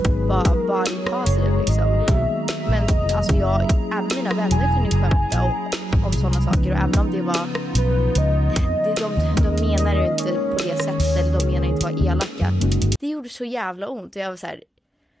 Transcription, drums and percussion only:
0.05 kick, closed hi-hat
0.45 kick, closed hi-hat
0.86 snare, closed hi-hat
1.06 cross-stick
1.26 closed hi-hat
1.67 closed hi-hat
2.08 kick, closed hi-hat
2.48 snare, closed hi-hat
2.88 kick, closed hi-hat, open hi-hat
3.09 closed hi-hat
3.29 kick, closed hi-hat
3.69 kick, closed hi-hat
4.10 snare, closed hi-hat
4.31 cross-stick
4.51 closed hi-hat
4.91 closed hi-hat
5.11 kick
5.32 closed hi-hat
5.72 snare, closed hi-hat
5.93 kick
6.12 closed hi-hat, open hi-hat
6.33 closed hi-hat
6.53 kick, closed hi-hat
6.93 kick, closed hi-hat
7.34 snare, closed hi-hat
7.55 cross-stick
7.75 closed hi-hat
8.15 closed hi-hat
8.56 kick, closed hi-hat
8.96 snare, closed hi-hat
9.37 kick, closed hi-hat, open hi-hat
9.58 closed hi-hat
9.78 closed hi-hat
10.18 closed hi-hat
10.59 snare, closed hi-hat
10.80 cross-stick
11.00 open hi-hat
11.40 closed hi-hat
11.81 closed hi-hat
12.21 snare, closed hi-hat
12.61 closed hi-hat, open hi-hat
12.72 closed hi-hat
12.82 closed hi-hat
12.92 closed hi-hat

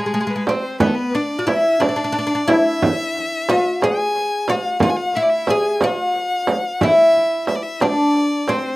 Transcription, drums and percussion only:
0.47 frame drum
0.80 frame drum
1.48 frame drum
1.82 frame drum
2.49 frame drum
2.82 frame drum
3.49 frame drum
3.82 frame drum
4.48 frame drum
4.80 riq, frame drum
4.99 riq
5.47 riq, frame drum
5.81 riq, frame drum
6.47 riq, frame drum
6.81 riq, frame drum
6.99 riq
7.47 riq, frame drum
7.80 riq, frame drum
8.48 riq, frame drum

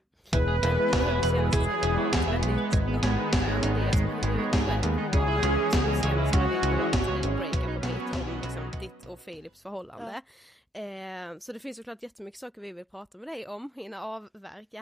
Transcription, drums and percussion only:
0.33 kick, closed hi-hat
0.63 closed hi-hat
0.93 kick, snare, closed hi-hat
1.23 closed hi-hat
1.53 kick, closed hi-hat
1.83 closed hi-hat
2.13 kick, snare, closed hi-hat
2.43 closed hi-hat
2.73 kick, closed hi-hat
3.03 snare, closed hi-hat
3.33 kick, snare, closed hi-hat
3.63 closed hi-hat
3.93 kick, closed hi-hat
4.23 closed hi-hat
4.53 kick, snare, closed hi-hat
4.83 closed hi-hat
5.13 kick, closed hi-hat
5.43 closed hi-hat
5.73 kick, snare, closed hi-hat
6.03 closed hi-hat
6.33 kick, closed hi-hat
6.63 closed hi-hat
6.93 kick, snare, closed hi-hat
7.23 closed hi-hat
7.53 kick, closed hi-hat
7.83 snare, closed hi-hat
8.13 kick, snare, closed hi-hat
8.43 closed hi-hat
8.73 kick, closed hi-hat
9.03 closed hi-hat
9.33 kick, snare, closed hi-hat
9.63 closed hi-hat

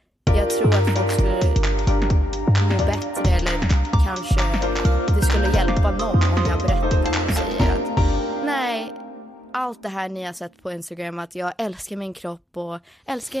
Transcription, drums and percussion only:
0.27 kick, closed hi-hat
0.50 open hi-hat
0.73 clap
0.87 snare, closed hi-hat
0.96 open hi-hat
1.10 clap, closed hi-hat
1.19 closed hi-hat
1.41 kick, open hi-hat
1.56 closed hi-hat
1.64 clap
1.79 closed hi-hat
1.87 open hi-hat
2.02 snare, closed hi-hat
2.10 kick, closed hi-hat
2.33 open hi-hat
2.56 clap
2.71 snare, closed hi-hat
2.79 kick, open hi-hat
2.93 closed hi-hat
3.02 closed hi-hat
3.25 kick, open hi-hat
3.39 closed hi-hat
3.48 clap
3.62 kick, snare, closed hi-hat
3.71 clap, open hi-hat
3.85 closed hi-hat
3.93 kick, closed hi-hat
4.16 open hi-hat
4.39 clap
4.54 snare, closed hi-hat
4.62 open hi-hat
4.77 clap, closed hi-hat
4.85 closed hi-hat
5.08 kick, open hi-hat
5.22 closed hi-hat
5.31 clap
5.45 closed hi-hat
5.54 open hi-hat
5.68 snare, closed hi-hat
5.76 kick, closed hi-hat
5.99 open hi-hat
6.22 clap
6.37 snare, closed hi-hat
6.45 kick, open hi-hat
6.60 closed hi-hat
6.68 closed hi-hat
6.91 kick, open hi-hat
7.06 closed hi-hat
7.14 clap
7.28 kick, snare, closed hi-hat
7.37 clap, open hi-hat
7.51 closed hi-hat
7.60 kick, snare
7.97 kick, crash

